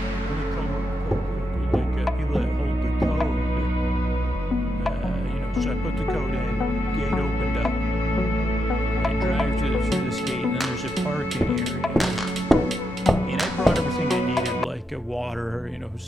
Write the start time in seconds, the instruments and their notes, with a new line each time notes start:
Already playing: sub bass F#1, cello section F#3 A3 C#4 A4, downlifter
1.55 sub bass B1
1.68 cello section D#4
1.97 cello section B3
2.07 low woodblock
2.80 cello section B4
3.20 low woodblock
4.34 sub bass F#1
4.51 cello section A3, synth pluck B3
4.74 cello section C#4
4.86 low woodblock
5.04 synth pluck F#3
5.23 cello section A4
5.56 synth pluck B3
6.08 synth pluck F#3
6.60 synth pluck B3
7.12 sub bass A1, cello section E3, synth pluck F#3
7.65 synth pluck B3, low woodblock
8.17 synth pluck F#3
8.70 synth pluck B3
9.05 low woodblock
9.22 synth pluck F#3
9.39 low woodblock
9.74 synth pluck B3
9.92 sub bass F#1, synth pluck F#3, cello section F#3, closed hi-hat
10.18 closed hi-hat
10.27 closed hi-hat
10.44 synth pluck B3
10.62 sub bass C#2, clap, closed hi-hat
10.88 closed hi-hat
10.97 synth pluck F#3, closed hi-hat
11.14 sub bass F#1
11.31 closed hi-hat
11.49 synth pluck B3
11.58 closed hi-hat
11.66 closed hi-hat
11.84 low woodblock
12.01 synth pluck F#3, clap, closed hi-hat
12.04 closed hi-hat
12.07 closed hi-hat
12.10 closed hi-hat
12.13 closed hi-hat
12.16 sub bass F#1, clap, closed hi-hat
12.27 closed hi-hat
12.36 closed hi-hat
12.54 synth pluck B3
12.71 sub bass B1, closed hi-hat
12.92 cello section B4
12.97 closed hi-hat
13.03 synth pluck F#3, cello section B3, closed hi-hat
13.41 sub bass F#1, clap, closed hi-hat
13.58 synth pluck B3
13.67 closed hi-hat
13.73 cello section D#4, closed hi-hat
14.10 synth pluck F#3, closed hi-hat
14.37 closed hi-hat, low woodblock
14.45 sub bass B1, closed hi-hat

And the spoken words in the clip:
only co- co- co- like uh, people that hold the code. Uh, you know, so I put the code in. Gate opened up drive to, through this gate, then there's a parking area. And I brought everything I needed, like uh, water, you know,